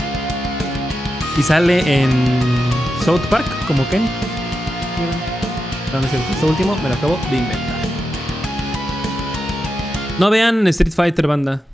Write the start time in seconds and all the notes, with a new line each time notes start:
Already playing: C#3 G#3 C#4 F4 F5
0.00 C#2, kick
0.15 kick
0.30 C#2, kick, ride
0.45 kick
0.60 C#2, kick, snare, ride
0.75 kick
0.89 C#2 C#3 G#3 C#4, kick, ride
1.06 kick
1.19 D#1 D#2 A#2 D#3 D#4 D#5, kick, crash
1.36 kick
1.51 D#1 F#4 F#5, kick, ride
1.66 kick
1.81 D#1, kick, snare, ride
1.96 kick
2.03 D#4 D#5
2.11 D#2 F4 F5, kick, ride
2.26 kick
2.41 A#1 D#4 D#5, kick, ride
2.56 kick
2.71 D#1 C#4 C#5, kick, ride
2.86 kick
3.01 D#1 D#4 D#5, kick, snare, ride
3.17 kick
3.31 G#1 D#2 A#2 D#3, kick, ride
3.47 kick
3.61 A#1 A#2 F3 A#3 F4 F5, kick, ride
3.77 kick
3.92 A#1, kick, ride
4.07 kick
4.22 A#1, kick, snare, ride
4.37 kick
4.52 A#1, kick, ride
4.67 kick
4.82 A#1, kick, ride
4.97 kick
5.12 A#1, kick, ride
5.27 kick
5.42 A#1, kick, snare, ride
5.57 kick
5.72 A#1 A#2 F3 A#3, kick, ride
5.87 kick
6.02 D#1 D#2 A#2 D#3 F#4 F#5, kick, crash
6.18 kick
6.33 D#1 A#4 A#5, kick, ride
6.48 kick
6.63 D#1, kick, snare, ride
6.76 G#4, kick
6.81 G#5
6.93 D#2 G#4 G#5, kick, ride
7.08 kick
7.23 A#1 F#4 F#5, kick, ride
7.38 kick
7.52 D#1 F4 F5, kick, ride
7.68 kick
7.83 D#1, kick, snare, ride
7.99 kick
8.13 D#1 D#2 A#2 D#3, kick, ride
8.29 kick
8.44 C#2 C#3 G#3 C#4 G#4 G#5, kick, ride
8.59 kick
8.73 C#2 B4 B5, kick, ride
8.89 kick
9.04 C#2, kick, snare, ride
9.19 kick
9.34 C#2 A#4 A#5, kick, ride
9.49 kick
9.64 C#2 G#4 G#5, kick, ride
9.79 kick
9.94 C#2 F4 F5, kick, ride
10.10 kick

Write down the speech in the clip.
Y sale en South Park como Kenny. Qué grande. No, no es cierto. Esto último me lo acabo de inventar. No vean Street Fighter, banda.